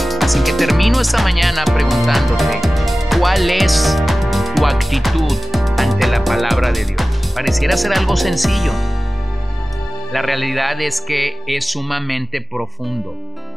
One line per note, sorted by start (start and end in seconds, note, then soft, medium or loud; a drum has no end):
0.00 0.16 F3 medium
0.00 0.15 C4 medium
0.00 0.15 F4 medium
0.00 0.16 A#4 medium
0.00 0.15 D#5 medium
0.10 closed hi-hat soft
0.10 tambourine soft
0.22 0.67 F3 medium
0.22 0.67 C4 medium
0.22 0.67 F4 medium
0.22 0.67 A#4 medium
0.22 0.67 D#5 loud
0.22 kick loud
0.22 snare medium
0.22 clap loud
0.22 closed hi-hat loud
0.22 closed hi-hat medium
0.22 tambourine soft
0.33 0.41 C2 medium
0.33 snare loud
0.33 snare medium
0.33 closed hi-hat medium
0.33 closed hi-hat soft
0.45 snare loud
0.45 closed hi-hat medium
0.45 open hi-hat medium
0.45 tambourine medium
0.59 snare medium
0.59 closed hi-hat soft
0.59 tambourine soft
0.70 1.23 A#1 loud
0.70 0.88 A#2 medium
0.70 0.88 A#3 medium
0.70 0.88 F4 medium
0.70 0.88 A4 medium
0.70 4.96 A#4 medium
0.70 0.88 D5 medium
0.70 kick loud
0.70 closed hi-hat medium
0.83 closed hi-hat soft
0.94 closed hi-hat medium
0.94 open hi-hat loud
1.05 5.21 F5 medium
1.05 clap soft
1.05 closed hi-hat soft
1.18 kick loud
1.18 snare loud
1.18 clap loud
1.18 closed hi-hat loud
1.18 closed hi-hat medium
1.31 closed hi-hat soft
1.42 1.50 A#1 medium
1.42 3.17 C6 medium
1.42 closed hi-hat medium
1.42 open hi-hat medium
1.56 closed hi-hat soft
1.66 1.85 A#2 medium
1.66 1.85 A#3 medium
1.66 1.85 F4 medium
1.66 1.85 A4 medium
1.66 1.85 D5 medium
1.66 kick loud
1.66 closed hi-hat medium
1.80 closed hi-hat soft
1.91 2.20 A#2 medium
1.91 2.03 A#2 medium
1.91 2.03 A#3 medium
1.91 2.03 F4 medium
1.91 2.03 A4 medium
1.91 2.03 D5 medium
1.91 snare medium
1.91 closed hi-hat medium
1.91 open hi-hat loud
2.04 closed hi-hat soft
2.15 2.33 D#3 medium
2.15 2.33 A#3 medium
2.15 2.33 F4 medium
2.15 2.33 A4 medium
2.15 2.33 D5 medium
2.15 kick loud
2.15 snare loud
2.15 clap loud
2.15 closed hi-hat loud
2.15 closed hi-hat medium
2.28 2.35 F1 medium
2.28 closed hi-hat soft
2.39 2.47 D#2 medium
2.39 2.51 D#3 medium
2.39 2.51 A#3 medium
2.39 4.33 D#4 medium
2.39 2.51 D#4 medium
2.39 2.51 G4 medium
2.39 2.51 D5 medium
2.39 closed hi-hat medium
2.39 open hi-hat medium
2.52 closed hi-hat soft
2.63 3.17 D#1 loud
2.63 2.82 D#3 medium
2.63 2.82 A#3 medium
2.63 2.82 D#4 medium
2.63 2.82 G4 medium
2.63 2.82 D5 medium
2.63 kick loud
2.63 closed hi-hat medium
2.76 snare soft
2.76 closed hi-hat soft
2.87 closed hi-hat medium
2.87 open hi-hat loud
3.01 closed hi-hat soft
3.11 kick loud
3.11 snare loud
3.11 clap loud
3.11 closed hi-hat medium
3.25 snare medium
3.25 closed hi-hat soft
3.36 3.44 D#1 medium
3.36 closed hi-hat medium
3.36 open hi-hat medium
3.49 closed hi-hat soft
3.60 3.82 D#3 medium
3.60 3.82 A#3 medium
3.60 3.82 D#4 medium
3.60 3.82 G4 medium
3.60 3.82 D5 loud
3.60 kick loud
3.60 closed hi-hat medium
3.73 closed hi-hat soft
3.84 4.13 D#2 medium
3.84 4.03 D#3 medium
3.84 4.03 A#3 medium
3.84 4.03 D#4 medium
3.84 4.03 G4 medium
3.84 4.03 D5 medium
3.84 closed hi-hat medium
3.84 open hi-hat loud
3.98 closed hi-hat soft
4.08 4.54 G2 medium
4.08 4.54 A#3 medium
4.08 4.54 F4 medium
4.08 4.54 G4 medium
4.08 4.54 D5 loud
4.08 kick loud
4.08 snare loud
4.08 clap loud
4.08 closed hi-hat medium
4.22 4.28 A#1 medium
4.22 closed hi-hat soft
4.33 4.41 G2 medium
4.33 7.28 G4 medium
4.33 closed hi-hat medium
4.33 open hi-hat medium
4.46 closed hi-hat soft
4.56 5.10 G1 loud
4.56 4.75 G2 medium
4.56 4.75 A#3 medium
4.56 4.75 F4 medium
4.56 4.75 G4 medium
4.56 7.28 D5 medium
4.56 4.75 D5 medium
4.56 kick loud
4.56 closed hi-hat medium
4.70 closed hi-hat soft
4.81 closed hi-hat medium
4.81 open hi-hat loud
4.94 clap soft
4.94 closed hi-hat soft
5.02 7.28 A5 medium
5.02 kick loud
5.02 snare loud
5.02 clap loud
5.02 closed hi-hat medium
5.18 closed hi-hat soft
5.29 5.37 G1 medium
5.29 closed hi-hat medium
5.29 open hi-hat medium
5.43 closed hi-hat soft
5.54 5.72 G2 medium
5.54 5.72 A#3 medium
5.54 5.72 F4 medium
5.54 5.72 G4 medium
5.54 5.72 D5 medium
5.54 kick loud
5.54 closed hi-hat medium
5.67 closed hi-hat soft
5.78 5.90 G2 medium
5.78 6.07 G2 medium
5.78 5.90 A#3 medium
5.78 5.90 F4 medium
5.78 5.90 G4 medium
5.78 5.90 D5 medium
5.78 snare medium
5.78 closed hi-hat medium
5.78 open hi-hat loud
5.91 closed hi-hat soft
6.02 6.20 G2 medium
6.02 6.20 A#3 medium
6.02 6.20 F4 medium
6.02 6.20 G4 medium
6.02 6.20 D5 medium
6.02 kick loud
6.02 snare loud
6.02 clap loud
6.02 closed hi-hat medium
6.15 6.22 F1 medium
6.15 closed hi-hat soft
6.26 6.34 G2 medium
6.26 6.38 F3 medium
6.26 6.38 A#3 medium
6.26 6.38 F4 medium
6.26 6.38 G4 medium
6.26 6.38 D5 medium
6.26 closed hi-hat medium
6.26 open hi-hat medium
6.39 closed hi-hat soft
6.51 7.04 F1 loud
6.51 6.69 F3 medium
6.51 6.69 C4 medium
6.51 8.44 F4 medium
6.51 6.69 F4 medium
6.51 6.69 A#4 medium
6.51 6.69 D#5 medium
6.51 kick loud
6.51 closed hi-hat medium
6.64 snare soft
6.64 closed hi-hat soft
6.68 8.44 C5 medium
6.75 closed hi-hat medium
6.75 open hi-hat loud
6.88 closed hi-hat soft
6.99 kick loud
6.99 snare loud
6.99 clap loud
6.99 closed hi-hat medium
7.12 8.44 G5 medium
7.12 snare medium
7.12 closed hi-hat soft
7.23 7.31 F1 medium
7.23 closed hi-hat medium
7.23 open hi-hat medium
7.36 closed hi-hat soft
7.47 7.69 F3 medium
7.47 7.69 C4 medium
7.47 7.69 F4 medium
7.47 7.69 A#4 medium
7.47 7.69 D#5 loud
7.47 kick loud
7.47 closed hi-hat medium
7.60 closed hi-hat soft
7.71 7.83 F3 medium
7.71 7.83 C4 medium
7.71 7.83 F4 medium
7.71 7.83 A#4 medium
7.71 7.83 F5 medium
7.71 closed hi-hat medium
7.71 open hi-hat loud
7.85 closed hi-hat soft
7.95 kick loud
7.95 snare loud
7.95 clap loud
7.95 closed hi-hat medium
8.09 8.15 C2 medium
8.09 8.18 F3 medium
8.09 8.18 C4 medium
8.09 8.18 F4 medium
8.09 8.18 A#4 medium
8.09 8.18 F5 medium
8.09 closed hi-hat soft
8.20 8.32 C4 medium
8.20 8.32 F4 medium
8.20 8.32 A#4 medium
8.20 8.32 G5 loud
8.20 closed hi-hat medium
8.20 open hi-hat medium
8.33 closed hi-hat soft
8.44 9.85 G1 medium
8.44 11.43 A#3 medium
8.44 11.43 F4 medium
8.44 11.43 G4 medium
8.44 11.43 D5 medium
8.44 kick loud
8.44 crash medium
8.52 11.51 D5 medium
8.59 11.59 A5 medium